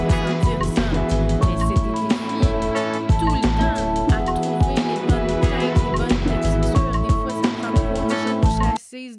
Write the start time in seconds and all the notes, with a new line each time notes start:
Already playing: E3 B3 E4 F#4 G#4 B4 E5
0.09 E3 B3 G#4, kick, closed hi-hat, maracas
0.27 snare, closed hi-hat
0.43 F#1 B5, kick, closed hi-hat, maracas
0.61 closed hi-hat, high woodblock
0.76 F#1, snare, closed hi-hat, maracas
0.92 E3 B3 F#4 G#4, closed hi-hat
0.96 E5
1.09 G#1, closed hi-hat, maracas
1.29 closed hi-hat
1.40 A1 A2 A3 C#4 E4 C#5 C#6, kick, closed hi-hat, maracas
1.44 E5
1.60 closed hi-hat, high woodblock
1.76 kick, closed hi-hat, maracas
1.94 B5, closed hi-hat
2.10 snare, closed hi-hat, maracas
2.29 closed hi-hat
2.40 E1 A2 A3 E4 C#5, kick, closed hi-hat, maracas
2.44 E5
2.62 closed hi-hat
2.75 E3 C#4 A4, closed hi-hat, maracas
2.94 closed hi-hat
3.09 A1 A5, kick, closed hi-hat, maracas
3.27 closed hi-hat, high woodblock
3.43 A1, snare, closed hi-hat, maracas
3.60 A2 A3 E4 C#5, closed hi-hat
3.64 E5
3.76 D1, closed hi-hat, maracas
3.96 closed hi-hat
4.07 E1 E3 B3 E4 F#4 G#4 B4 F#5, kick, closed hi-hat, maracas
4.11 E5
4.26 closed hi-hat, high woodblock
4.43 closed hi-hat, maracas
4.60 G#5, kick, closed hi-hat
4.76 snare, closed hi-hat, maracas
4.96 closed hi-hat
5.08 E1 E3 B3 F#4 G#4, kick, closed hi-hat, maracas
5.12 E5
5.29 closed hi-hat
5.42 E3 B3 G#4, kick, closed hi-hat, maracas
5.60 snare, closed hi-hat
5.76 F#1 B5, kick, closed hi-hat, maracas
5.94 closed hi-hat, high woodblock
6.09 F#1, snare, closed hi-hat, maracas
6.25 E3 B3 F#4 G#4, closed hi-hat
6.29 E5
6.42 G#1, closed hi-hat, maracas
6.63 closed hi-hat
6.73 A1 A2 A3 C#4 E4 C#5 C#6, kick, maracas
6.77 E5, closed hi-hat
6.93 closed hi-hat, high woodblock
7.09 kick, closed hi-hat, maracas
7.29 B5, closed hi-hat
7.43 snare, closed hi-hat, maracas
7.63 closed hi-hat
7.73 E1 A2 A3 E4 C#5, kick, closed hi-hat, maracas
7.77 E5
7.96 closed hi-hat
8.09 E3 C#4 A4, closed hi-hat, maracas
8.27 closed hi-hat
8.43 A1 A5, kick, closed hi-hat, maracas
8.60 closed hi-hat, high woodblock